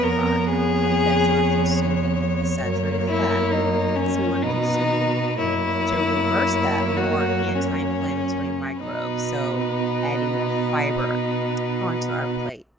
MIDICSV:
0, 0, Header, 1, 5, 480
1, 0, Start_track
1, 0, Key_signature, 5, "major"
1, 0, Tempo, 854701
1, 23, Time_signature, 3, 2, 24, 8
1, 983, Tempo, 892857
1, 2423, Tempo, 961538
1, 2903, Tempo, 1034483
1, 3383, Tempo, 1125704
1, 3863, Tempo, 1244813
1, 5769, End_track
2, 0, Start_track
2, 0, Title_t, "Violin"
2, 0, Program_c, 0, 40
2, 12, Note_on_c, 0, 73, 55
2, 2396, Note_off_c, 0, 73, 0
2, 2437, Note_on_c, 0, 71, 57
2, 2890, Note_off_c, 0, 71, 0
2, 2901, Note_on_c, 0, 73, 50
2, 4222, Note_off_c, 0, 73, 0
2, 4347, Note_on_c, 0, 71, 43
2, 5769, Note_off_c, 0, 71, 0
2, 5769, End_track
3, 0, Start_track
3, 0, Title_t, "Violin"
3, 0, Program_c, 1, 40
3, 18, Note_on_c, 1, 70, 86
3, 261, Note_on_c, 1, 68, 96
3, 269, Note_off_c, 1, 70, 0
3, 1219, Note_off_c, 1, 68, 0
3, 1698, Note_on_c, 1, 64, 83
3, 1930, Note_on_c, 1, 63, 74
3, 1938, Note_off_c, 1, 64, 0
3, 2170, Note_on_c, 1, 61, 76
3, 2178, Note_off_c, 1, 63, 0
3, 2422, Note_on_c, 1, 63, 93
3, 2430, Note_off_c, 1, 61, 0
3, 2898, Note_off_c, 1, 63, 0
3, 2901, Note_on_c, 1, 64, 87
3, 3614, Note_on_c, 1, 66, 69
3, 3621, Note_off_c, 1, 64, 0
3, 3860, Note_on_c, 1, 61, 63
3, 3866, Note_off_c, 1, 66, 0
3, 4347, Note_off_c, 1, 61, 0
3, 4353, Note_on_c, 1, 63, 60
3, 5769, Note_off_c, 1, 63, 0
3, 5769, End_track
4, 0, Start_track
4, 0, Title_t, "Viola"
4, 0, Program_c, 2, 41
4, 0, Note_on_c, 2, 59, 58
4, 1437, Note_off_c, 2, 59, 0
4, 1457, Note_on_c, 2, 58, 59
4, 2401, Note_off_c, 2, 58, 0
4, 2423, Note_on_c, 2, 59, 55
4, 2883, Note_off_c, 2, 59, 0
4, 2901, Note_on_c, 2, 58, 56
4, 4222, Note_off_c, 2, 58, 0
4, 4346, Note_on_c, 2, 59, 46
4, 5769, Note_off_c, 2, 59, 0
4, 5769, End_track
5, 0, Start_track
5, 0, Title_t, "Cello"
5, 0, Program_c, 3, 42
5, 20, Note_on_c, 3, 41, 64
5, 1434, Note_off_c, 3, 41, 0
5, 1462, Note_on_c, 3, 42, 62
5, 2427, Note_on_c, 3, 47, 54
5, 2435, Note_off_c, 3, 42, 0
5, 2902, Note_on_c, 3, 42, 56
5, 2909, Note_off_c, 3, 47, 0
5, 4238, Note_off_c, 3, 42, 0
5, 4350, Note_on_c, 3, 47, 46
5, 5769, Note_off_c, 3, 47, 0
5, 5769, End_track
0, 0, End_of_file